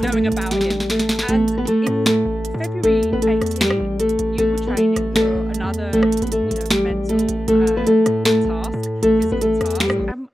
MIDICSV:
0, 0, Header, 1, 4, 480
1, 0, Start_track
1, 0, Tempo, 387097
1, 1593, Time_signature, 4, 2, 24, 8
1, 12548, End_track
2, 0, Start_track
2, 0, Title_t, "Nylon-string guitar"
2, 0, Program_c, 0, 24
2, 35, Note_on_c, 0, 71, 76
2, 45, Note_on_c, 0, 59, 57
2, 144, Note_off_c, 0, 71, 0
2, 150, Note_off_c, 0, 59, 0
2, 155, Note_on_c, 0, 69, 75
2, 166, Note_on_c, 0, 57, 62
2, 605, Note_off_c, 0, 69, 0
2, 611, Note_off_c, 0, 57, 0
2, 637, Note_on_c, 0, 67, 87
2, 647, Note_on_c, 0, 55, 70
2, 1087, Note_off_c, 0, 67, 0
2, 1092, Note_off_c, 0, 55, 0
2, 1114, Note_on_c, 0, 69, 81
2, 1124, Note_on_c, 0, 57, 66
2, 1565, Note_off_c, 0, 69, 0
2, 1570, Note_off_c, 0, 57, 0
2, 1594, Note_on_c, 0, 69, 100
2, 1604, Note_on_c, 0, 57, 79
2, 1932, Note_off_c, 0, 69, 0
2, 1938, Note_off_c, 0, 57, 0
2, 1955, Note_on_c, 0, 71, 84
2, 1964, Note_on_c, 0, 59, 62
2, 2064, Note_off_c, 0, 71, 0
2, 2069, Note_off_c, 0, 59, 0
2, 2077, Note_on_c, 0, 69, 83
2, 2086, Note_on_c, 0, 57, 71
2, 2527, Note_off_c, 0, 69, 0
2, 2532, Note_off_c, 0, 57, 0
2, 2556, Note_on_c, 0, 69, 85
2, 2565, Note_on_c, 0, 57, 66
2, 3465, Note_off_c, 0, 69, 0
2, 3470, Note_off_c, 0, 57, 0
2, 3513, Note_on_c, 0, 69, 98
2, 3524, Note_on_c, 0, 57, 78
2, 3852, Note_off_c, 0, 69, 0
2, 3858, Note_off_c, 0, 57, 0
2, 3878, Note_on_c, 0, 71, 82
2, 3888, Note_on_c, 0, 59, 63
2, 3986, Note_off_c, 0, 71, 0
2, 3989, Note_off_c, 0, 59, 0
2, 3994, Note_on_c, 0, 69, 79
2, 4003, Note_on_c, 0, 57, 64
2, 4445, Note_off_c, 0, 69, 0
2, 4450, Note_off_c, 0, 57, 0
2, 4472, Note_on_c, 0, 67, 85
2, 4482, Note_on_c, 0, 55, 72
2, 4924, Note_off_c, 0, 67, 0
2, 4929, Note_off_c, 0, 55, 0
2, 4952, Note_on_c, 0, 69, 78
2, 4962, Note_on_c, 0, 57, 64
2, 5404, Note_off_c, 0, 69, 0
2, 5409, Note_off_c, 0, 57, 0
2, 5434, Note_on_c, 0, 69, 101
2, 5444, Note_on_c, 0, 57, 78
2, 5772, Note_off_c, 0, 69, 0
2, 5778, Note_off_c, 0, 57, 0
2, 5795, Note_on_c, 0, 71, 80
2, 5805, Note_on_c, 0, 59, 65
2, 5904, Note_off_c, 0, 71, 0
2, 5910, Note_off_c, 0, 59, 0
2, 5915, Note_on_c, 0, 69, 89
2, 5924, Note_on_c, 0, 57, 61
2, 6366, Note_off_c, 0, 69, 0
2, 6370, Note_off_c, 0, 57, 0
2, 6391, Note_on_c, 0, 69, 91
2, 6401, Note_on_c, 0, 57, 67
2, 7303, Note_off_c, 0, 69, 0
2, 7308, Note_off_c, 0, 57, 0
2, 7353, Note_on_c, 0, 69, 102
2, 7362, Note_on_c, 0, 57, 80
2, 7692, Note_off_c, 0, 69, 0
2, 7697, Note_off_c, 0, 57, 0
2, 7716, Note_on_c, 0, 71, 75
2, 7726, Note_on_c, 0, 59, 58
2, 7825, Note_off_c, 0, 71, 0
2, 7829, Note_off_c, 0, 59, 0
2, 7834, Note_on_c, 0, 69, 76
2, 7845, Note_on_c, 0, 57, 63
2, 8285, Note_off_c, 0, 69, 0
2, 8291, Note_off_c, 0, 57, 0
2, 8316, Note_on_c, 0, 67, 90
2, 8326, Note_on_c, 0, 55, 68
2, 8766, Note_off_c, 0, 67, 0
2, 8771, Note_off_c, 0, 55, 0
2, 8794, Note_on_c, 0, 69, 82
2, 8803, Note_on_c, 0, 57, 69
2, 9245, Note_off_c, 0, 69, 0
2, 9250, Note_off_c, 0, 57, 0
2, 9274, Note_on_c, 0, 69, 100
2, 9284, Note_on_c, 0, 57, 77
2, 9612, Note_off_c, 0, 69, 0
2, 9618, Note_off_c, 0, 57, 0
2, 9634, Note_on_c, 0, 71, 85
2, 9644, Note_on_c, 0, 59, 61
2, 9744, Note_off_c, 0, 71, 0
2, 9749, Note_off_c, 0, 59, 0
2, 9755, Note_on_c, 0, 69, 82
2, 9764, Note_on_c, 0, 57, 70
2, 10206, Note_off_c, 0, 69, 0
2, 10211, Note_off_c, 0, 57, 0
2, 10234, Note_on_c, 0, 69, 84
2, 10244, Note_on_c, 0, 57, 64
2, 11144, Note_off_c, 0, 69, 0
2, 11149, Note_off_c, 0, 57, 0
2, 11191, Note_on_c, 0, 69, 101
2, 11202, Note_on_c, 0, 57, 79
2, 11531, Note_off_c, 0, 69, 0
2, 11536, Note_off_c, 0, 57, 0
2, 11556, Note_on_c, 0, 71, 80
2, 11567, Note_on_c, 0, 59, 66
2, 11665, Note_off_c, 0, 71, 0
2, 11669, Note_off_c, 0, 59, 0
2, 11674, Note_on_c, 0, 69, 78
2, 11683, Note_on_c, 0, 57, 64
2, 12125, Note_off_c, 0, 69, 0
2, 12130, Note_off_c, 0, 57, 0
2, 12152, Note_on_c, 0, 67, 85
2, 12162, Note_on_c, 0, 55, 71
2, 12548, Note_off_c, 0, 55, 0
2, 12548, Note_off_c, 0, 67, 0
2, 12548, End_track
3, 0, Start_track
3, 0, Title_t, "808-style bass"
3, 0, Program_c, 1, 38
3, 35, Note_on_c, 1, 33, 113
3, 275, Note_on_c, 1, 45, 100
3, 294, Note_off_c, 1, 33, 0
3, 389, Note_off_c, 1, 45, 0
3, 395, Note_on_c, 1, 33, 104
3, 1546, Note_off_c, 1, 33, 0
3, 1594, Note_on_c, 1, 33, 119
3, 2055, Note_off_c, 1, 33, 0
3, 2314, Note_on_c, 1, 45, 108
3, 2775, Note_off_c, 1, 45, 0
3, 2794, Note_on_c, 1, 33, 106
3, 3140, Note_off_c, 1, 33, 0
3, 3155, Note_on_c, 1, 45, 104
3, 3500, Note_off_c, 1, 45, 0
3, 3515, Note_on_c, 1, 33, 112
3, 3754, Note_on_c, 1, 40, 101
3, 3773, Note_off_c, 1, 33, 0
3, 3868, Note_off_c, 1, 40, 0
3, 3874, Note_on_c, 1, 33, 106
3, 4219, Note_off_c, 1, 33, 0
3, 4233, Note_on_c, 1, 40, 108
3, 4594, Note_on_c, 1, 45, 98
3, 4613, Note_off_c, 1, 40, 0
3, 4708, Note_off_c, 1, 45, 0
3, 4714, Note_on_c, 1, 33, 106
3, 5175, Note_off_c, 1, 33, 0
3, 5195, Note_on_c, 1, 33, 109
3, 5425, Note_off_c, 1, 33, 0
3, 5434, Note_on_c, 1, 33, 121
3, 5895, Note_off_c, 1, 33, 0
3, 6154, Note_on_c, 1, 33, 108
3, 6615, Note_off_c, 1, 33, 0
3, 6634, Note_on_c, 1, 33, 107
3, 6979, Note_off_c, 1, 33, 0
3, 6993, Note_on_c, 1, 40, 103
3, 7339, Note_off_c, 1, 40, 0
3, 7353, Note_on_c, 1, 33, 116
3, 7699, Note_off_c, 1, 33, 0
3, 7713, Note_on_c, 1, 33, 110
3, 7953, Note_on_c, 1, 45, 98
3, 7972, Note_off_c, 1, 33, 0
3, 8067, Note_off_c, 1, 45, 0
3, 8074, Note_on_c, 1, 33, 104
3, 8534, Note_off_c, 1, 33, 0
3, 8554, Note_on_c, 1, 33, 106
3, 9015, Note_off_c, 1, 33, 0
3, 9034, Note_on_c, 1, 33, 109
3, 9264, Note_off_c, 1, 33, 0
3, 9275, Note_on_c, 1, 33, 117
3, 9735, Note_off_c, 1, 33, 0
3, 9995, Note_on_c, 1, 45, 108
3, 10455, Note_off_c, 1, 45, 0
3, 10474, Note_on_c, 1, 33, 110
3, 10819, Note_off_c, 1, 33, 0
3, 10834, Note_on_c, 1, 45, 104
3, 11179, Note_off_c, 1, 45, 0
3, 11194, Note_on_c, 1, 33, 112
3, 11434, Note_on_c, 1, 40, 97
3, 11452, Note_off_c, 1, 33, 0
3, 11548, Note_off_c, 1, 40, 0
3, 11553, Note_on_c, 1, 33, 106
3, 11899, Note_off_c, 1, 33, 0
3, 11913, Note_on_c, 1, 40, 105
3, 12273, Note_on_c, 1, 45, 101
3, 12292, Note_off_c, 1, 40, 0
3, 12387, Note_off_c, 1, 45, 0
3, 12393, Note_on_c, 1, 33, 110
3, 12548, Note_off_c, 1, 33, 0
3, 12548, End_track
4, 0, Start_track
4, 0, Title_t, "Drums"
4, 33, Note_on_c, 9, 42, 54
4, 93, Note_off_c, 9, 42, 0
4, 93, Note_on_c, 9, 42, 43
4, 153, Note_off_c, 9, 42, 0
4, 153, Note_on_c, 9, 42, 81
4, 277, Note_off_c, 9, 42, 0
4, 393, Note_on_c, 9, 42, 60
4, 453, Note_off_c, 9, 42, 0
4, 453, Note_on_c, 9, 42, 62
4, 513, Note_off_c, 9, 42, 0
4, 513, Note_on_c, 9, 42, 59
4, 573, Note_off_c, 9, 42, 0
4, 573, Note_on_c, 9, 42, 60
4, 634, Note_off_c, 9, 42, 0
4, 634, Note_on_c, 9, 38, 58
4, 634, Note_on_c, 9, 42, 79
4, 754, Note_off_c, 9, 38, 0
4, 754, Note_on_c, 9, 38, 58
4, 758, Note_off_c, 9, 42, 0
4, 874, Note_off_c, 9, 38, 0
4, 874, Note_on_c, 9, 38, 72
4, 994, Note_off_c, 9, 38, 0
4, 994, Note_on_c, 9, 38, 70
4, 1113, Note_off_c, 9, 38, 0
4, 1113, Note_on_c, 9, 38, 91
4, 1113, Note_on_c, 9, 42, 66
4, 1234, Note_off_c, 9, 38, 0
4, 1234, Note_off_c, 9, 42, 0
4, 1234, Note_on_c, 9, 38, 83
4, 1234, Note_on_c, 9, 42, 68
4, 1353, Note_off_c, 9, 38, 0
4, 1353, Note_off_c, 9, 42, 0
4, 1353, Note_on_c, 9, 38, 105
4, 1353, Note_on_c, 9, 42, 68
4, 1473, Note_off_c, 9, 38, 0
4, 1473, Note_on_c, 9, 38, 90
4, 1477, Note_off_c, 9, 42, 0
4, 1593, Note_on_c, 9, 42, 81
4, 1597, Note_off_c, 9, 38, 0
4, 1717, Note_off_c, 9, 42, 0
4, 1834, Note_on_c, 9, 42, 75
4, 1958, Note_off_c, 9, 42, 0
4, 2074, Note_on_c, 9, 42, 84
4, 2198, Note_off_c, 9, 42, 0
4, 2314, Note_on_c, 9, 37, 73
4, 2314, Note_on_c, 9, 42, 76
4, 2438, Note_off_c, 9, 37, 0
4, 2438, Note_off_c, 9, 42, 0
4, 2554, Note_on_c, 9, 38, 118
4, 2554, Note_on_c, 9, 42, 79
4, 2563, Note_on_c, 9, 26, 95
4, 2678, Note_off_c, 9, 38, 0
4, 2678, Note_off_c, 9, 42, 0
4, 2687, Note_off_c, 9, 26, 0
4, 3035, Note_on_c, 9, 42, 79
4, 3159, Note_off_c, 9, 42, 0
4, 3274, Note_on_c, 9, 42, 69
4, 3398, Note_off_c, 9, 42, 0
4, 3515, Note_on_c, 9, 42, 82
4, 3639, Note_off_c, 9, 42, 0
4, 3755, Note_on_c, 9, 42, 72
4, 3879, Note_off_c, 9, 42, 0
4, 3994, Note_on_c, 9, 42, 86
4, 4118, Note_off_c, 9, 42, 0
4, 4234, Note_on_c, 9, 42, 47
4, 4235, Note_on_c, 9, 37, 71
4, 4295, Note_off_c, 9, 42, 0
4, 4295, Note_on_c, 9, 42, 56
4, 4355, Note_off_c, 9, 42, 0
4, 4355, Note_on_c, 9, 42, 64
4, 4359, Note_off_c, 9, 37, 0
4, 4414, Note_off_c, 9, 42, 0
4, 4414, Note_on_c, 9, 42, 74
4, 4475, Note_off_c, 9, 42, 0
4, 4475, Note_on_c, 9, 38, 115
4, 4475, Note_on_c, 9, 42, 81
4, 4484, Note_on_c, 9, 26, 96
4, 4594, Note_on_c, 9, 37, 106
4, 4599, Note_off_c, 9, 38, 0
4, 4599, Note_off_c, 9, 42, 0
4, 4608, Note_off_c, 9, 26, 0
4, 4718, Note_off_c, 9, 37, 0
4, 4955, Note_on_c, 9, 42, 80
4, 5074, Note_off_c, 9, 42, 0
4, 5074, Note_on_c, 9, 42, 48
4, 5195, Note_off_c, 9, 42, 0
4, 5195, Note_on_c, 9, 42, 70
4, 5319, Note_off_c, 9, 42, 0
4, 5435, Note_on_c, 9, 42, 80
4, 5559, Note_off_c, 9, 42, 0
4, 5674, Note_on_c, 9, 42, 73
4, 5798, Note_off_c, 9, 42, 0
4, 5915, Note_on_c, 9, 42, 86
4, 6039, Note_off_c, 9, 42, 0
4, 6154, Note_on_c, 9, 42, 73
4, 6155, Note_on_c, 9, 37, 71
4, 6278, Note_off_c, 9, 42, 0
4, 6279, Note_off_c, 9, 37, 0
4, 6394, Note_on_c, 9, 38, 118
4, 6394, Note_on_c, 9, 42, 83
4, 6403, Note_on_c, 9, 26, 93
4, 6518, Note_off_c, 9, 38, 0
4, 6518, Note_off_c, 9, 42, 0
4, 6527, Note_off_c, 9, 26, 0
4, 6874, Note_on_c, 9, 42, 78
4, 6998, Note_off_c, 9, 42, 0
4, 7114, Note_on_c, 9, 42, 69
4, 7238, Note_off_c, 9, 42, 0
4, 7354, Note_on_c, 9, 42, 83
4, 7473, Note_on_c, 9, 37, 100
4, 7478, Note_off_c, 9, 42, 0
4, 7594, Note_on_c, 9, 42, 74
4, 7597, Note_off_c, 9, 37, 0
4, 7654, Note_off_c, 9, 42, 0
4, 7654, Note_on_c, 9, 42, 65
4, 7713, Note_off_c, 9, 42, 0
4, 7713, Note_on_c, 9, 42, 54
4, 7773, Note_off_c, 9, 42, 0
4, 7773, Note_on_c, 9, 42, 43
4, 7833, Note_off_c, 9, 42, 0
4, 7833, Note_on_c, 9, 42, 86
4, 7957, Note_off_c, 9, 42, 0
4, 8073, Note_on_c, 9, 42, 63
4, 8134, Note_off_c, 9, 42, 0
4, 8134, Note_on_c, 9, 42, 61
4, 8194, Note_off_c, 9, 42, 0
4, 8194, Note_on_c, 9, 42, 60
4, 8254, Note_off_c, 9, 42, 0
4, 8254, Note_on_c, 9, 42, 61
4, 8314, Note_off_c, 9, 42, 0
4, 8314, Note_on_c, 9, 38, 115
4, 8314, Note_on_c, 9, 42, 83
4, 8323, Note_on_c, 9, 26, 94
4, 8438, Note_off_c, 9, 38, 0
4, 8438, Note_off_c, 9, 42, 0
4, 8447, Note_off_c, 9, 26, 0
4, 8794, Note_on_c, 9, 42, 65
4, 8915, Note_off_c, 9, 42, 0
4, 8915, Note_on_c, 9, 42, 66
4, 9034, Note_off_c, 9, 42, 0
4, 9034, Note_on_c, 9, 42, 71
4, 9158, Note_off_c, 9, 42, 0
4, 9274, Note_on_c, 9, 42, 83
4, 9398, Note_off_c, 9, 42, 0
4, 9514, Note_on_c, 9, 42, 74
4, 9638, Note_off_c, 9, 42, 0
4, 9754, Note_on_c, 9, 42, 85
4, 9878, Note_off_c, 9, 42, 0
4, 9994, Note_on_c, 9, 42, 76
4, 9995, Note_on_c, 9, 37, 71
4, 10118, Note_off_c, 9, 42, 0
4, 10119, Note_off_c, 9, 37, 0
4, 10234, Note_on_c, 9, 38, 115
4, 10234, Note_on_c, 9, 42, 85
4, 10244, Note_on_c, 9, 26, 91
4, 10358, Note_off_c, 9, 38, 0
4, 10358, Note_off_c, 9, 42, 0
4, 10368, Note_off_c, 9, 26, 0
4, 10714, Note_on_c, 9, 42, 78
4, 10838, Note_off_c, 9, 42, 0
4, 10954, Note_on_c, 9, 42, 72
4, 11078, Note_off_c, 9, 42, 0
4, 11194, Note_on_c, 9, 42, 79
4, 11318, Note_off_c, 9, 42, 0
4, 11433, Note_on_c, 9, 42, 73
4, 11557, Note_off_c, 9, 42, 0
4, 11674, Note_on_c, 9, 42, 84
4, 11798, Note_off_c, 9, 42, 0
4, 11914, Note_on_c, 9, 42, 46
4, 11915, Note_on_c, 9, 37, 72
4, 11974, Note_off_c, 9, 42, 0
4, 11974, Note_on_c, 9, 42, 54
4, 12034, Note_off_c, 9, 42, 0
4, 12034, Note_on_c, 9, 42, 63
4, 12039, Note_off_c, 9, 37, 0
4, 12094, Note_off_c, 9, 42, 0
4, 12094, Note_on_c, 9, 42, 74
4, 12154, Note_off_c, 9, 42, 0
4, 12154, Note_on_c, 9, 42, 82
4, 12155, Note_on_c, 9, 38, 119
4, 12164, Note_on_c, 9, 26, 93
4, 12274, Note_on_c, 9, 37, 107
4, 12278, Note_off_c, 9, 42, 0
4, 12279, Note_off_c, 9, 38, 0
4, 12288, Note_off_c, 9, 26, 0
4, 12398, Note_off_c, 9, 37, 0
4, 12548, End_track
0, 0, End_of_file